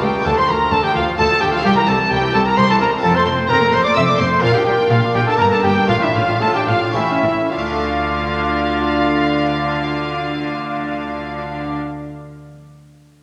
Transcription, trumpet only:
0, 0, Header, 1, 2, 480
1, 0, Start_track
1, 0, Key_signature, -1, "minor"
1, 0, Tempo, 463679
1, 270, Time_signature, 3, 2, 24, 8
1, 4591, Tempo, 480000
1, 5551, Tempo, 508044
1, 6511, Tempo, 553506
1, 7471, Tempo, 579151
1, 12203, End_track
2, 0, Start_track
2, 0, Title_t, "Trumpet"
2, 0, Program_c, 0, 56
2, 27, Note_on_c, 0, 67, 70
2, 255, Note_off_c, 0, 67, 0
2, 261, Note_on_c, 0, 69, 89
2, 377, Note_off_c, 0, 69, 0
2, 383, Note_on_c, 0, 72, 76
2, 509, Note_on_c, 0, 70, 76
2, 525, Note_off_c, 0, 72, 0
2, 743, Note_on_c, 0, 69, 90
2, 759, Note_off_c, 0, 70, 0
2, 860, Note_on_c, 0, 67, 80
2, 876, Note_off_c, 0, 69, 0
2, 967, Note_off_c, 0, 67, 0
2, 974, Note_on_c, 0, 65, 82
2, 1211, Note_off_c, 0, 65, 0
2, 1217, Note_on_c, 0, 69, 92
2, 1456, Note_on_c, 0, 67, 88
2, 1471, Note_off_c, 0, 69, 0
2, 1573, Note_off_c, 0, 67, 0
2, 1579, Note_on_c, 0, 65, 78
2, 1701, Note_off_c, 0, 65, 0
2, 1706, Note_on_c, 0, 67, 100
2, 1761, Note_off_c, 0, 67, 0
2, 1821, Note_on_c, 0, 70, 80
2, 1877, Note_off_c, 0, 70, 0
2, 1952, Note_on_c, 0, 69, 77
2, 2059, Note_off_c, 0, 69, 0
2, 2179, Note_on_c, 0, 67, 87
2, 2419, Note_off_c, 0, 67, 0
2, 2427, Note_on_c, 0, 69, 93
2, 2535, Note_off_c, 0, 69, 0
2, 2542, Note_on_c, 0, 70, 85
2, 2667, Note_on_c, 0, 72, 94
2, 2683, Note_off_c, 0, 70, 0
2, 2778, Note_off_c, 0, 72, 0
2, 2784, Note_on_c, 0, 69, 85
2, 2897, Note_off_c, 0, 69, 0
2, 2903, Note_on_c, 0, 70, 81
2, 3012, Note_off_c, 0, 70, 0
2, 3148, Note_on_c, 0, 69, 100
2, 3263, Note_on_c, 0, 72, 88
2, 3279, Note_off_c, 0, 69, 0
2, 3373, Note_off_c, 0, 72, 0
2, 3379, Note_on_c, 0, 72, 92
2, 3619, Note_on_c, 0, 70, 103
2, 3635, Note_off_c, 0, 72, 0
2, 3875, Note_on_c, 0, 72, 90
2, 3890, Note_off_c, 0, 70, 0
2, 3980, Note_on_c, 0, 74, 94
2, 3995, Note_off_c, 0, 72, 0
2, 4101, Note_off_c, 0, 74, 0
2, 4107, Note_on_c, 0, 76, 102
2, 4161, Note_off_c, 0, 76, 0
2, 4218, Note_on_c, 0, 74, 89
2, 4346, Note_on_c, 0, 72, 104
2, 4362, Note_off_c, 0, 74, 0
2, 4577, Note_on_c, 0, 65, 98
2, 4593, Note_off_c, 0, 72, 0
2, 4686, Note_off_c, 0, 65, 0
2, 4692, Note_on_c, 0, 67, 85
2, 4810, Note_off_c, 0, 67, 0
2, 4816, Note_on_c, 0, 67, 84
2, 4926, Note_off_c, 0, 67, 0
2, 5051, Note_on_c, 0, 65, 79
2, 5163, Note_off_c, 0, 65, 0
2, 5305, Note_on_c, 0, 67, 86
2, 5360, Note_off_c, 0, 67, 0
2, 5420, Note_on_c, 0, 69, 85
2, 5530, Note_off_c, 0, 69, 0
2, 5536, Note_on_c, 0, 70, 90
2, 5592, Note_off_c, 0, 70, 0
2, 5653, Note_on_c, 0, 69, 84
2, 5770, Note_off_c, 0, 69, 0
2, 5775, Note_on_c, 0, 67, 89
2, 5884, Note_off_c, 0, 67, 0
2, 6016, Note_on_c, 0, 65, 90
2, 6071, Note_off_c, 0, 65, 0
2, 6130, Note_on_c, 0, 64, 75
2, 6252, Note_off_c, 0, 64, 0
2, 6258, Note_on_c, 0, 65, 81
2, 6509, Note_on_c, 0, 69, 89
2, 6522, Note_off_c, 0, 65, 0
2, 6624, Note_off_c, 0, 69, 0
2, 6631, Note_on_c, 0, 67, 78
2, 6739, Note_off_c, 0, 67, 0
2, 6744, Note_on_c, 0, 65, 76
2, 6979, Note_on_c, 0, 64, 73
2, 6992, Note_off_c, 0, 65, 0
2, 7466, Note_off_c, 0, 64, 0
2, 7471, Note_on_c, 0, 65, 82
2, 10978, Note_off_c, 0, 65, 0
2, 12203, End_track
0, 0, End_of_file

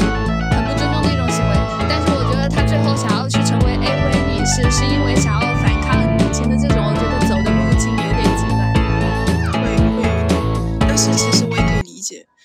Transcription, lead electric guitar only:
0, 0, Header, 1, 2, 480
1, 0, Start_track
1, 0, Key_signature, 3, "major"
1, 0, Tempo, 515021
1, 1443, Time_signature, 4, 2, 24, 8
1, 11009, End_track
2, 0, Start_track
2, 0, Title_t, "Lead electric guitar"
2, 0, Program_c, 0, 29
2, 20, Note_on_c, 0, 78, 91
2, 126, Note_off_c, 0, 78, 0
2, 139, Note_on_c, 0, 81, 70
2, 246, Note_off_c, 0, 81, 0
2, 265, Note_on_c, 0, 76, 82
2, 370, Note_off_c, 0, 76, 0
2, 381, Note_on_c, 0, 78, 70
2, 487, Note_off_c, 0, 78, 0
2, 505, Note_on_c, 0, 81, 86
2, 610, Note_off_c, 0, 81, 0
2, 611, Note_on_c, 0, 76, 80
2, 723, Note_off_c, 0, 76, 0
2, 732, Note_on_c, 0, 78, 78
2, 843, Note_off_c, 0, 78, 0
2, 860, Note_on_c, 0, 81, 78
2, 968, Note_off_c, 0, 81, 0
2, 981, Note_on_c, 0, 76, 78
2, 1197, Note_off_c, 0, 76, 0
2, 1208, Note_on_c, 0, 76, 77
2, 2137, Note_off_c, 0, 76, 0
2, 3623, Note_on_c, 0, 76, 92
2, 4079, Note_off_c, 0, 76, 0
2, 4091, Note_on_c, 0, 78, 99
2, 4212, Note_off_c, 0, 78, 0
2, 4212, Note_on_c, 0, 81, 80
2, 4440, Note_off_c, 0, 81, 0
2, 4452, Note_on_c, 0, 83, 85
2, 4796, Note_off_c, 0, 83, 0
2, 4820, Note_on_c, 0, 86, 109
2, 6212, Note_off_c, 0, 86, 0
2, 6490, Note_on_c, 0, 76, 96
2, 6602, Note_off_c, 0, 76, 0
2, 6620, Note_on_c, 0, 81, 78
2, 6843, Note_off_c, 0, 81, 0
2, 6862, Note_on_c, 0, 83, 77
2, 7548, Note_off_c, 0, 83, 0
2, 7582, Note_on_c, 0, 81, 75
2, 7920, Note_off_c, 0, 81, 0
2, 7930, Note_on_c, 0, 81, 100
2, 8854, Note_off_c, 0, 81, 0
2, 10412, Note_on_c, 0, 85, 75
2, 10559, Note_off_c, 0, 85, 0
2, 10734, Note_on_c, 0, 85, 78
2, 10880, Note_off_c, 0, 85, 0
2, 10884, Note_on_c, 0, 83, 87
2, 11009, Note_off_c, 0, 83, 0
2, 11009, End_track
0, 0, End_of_file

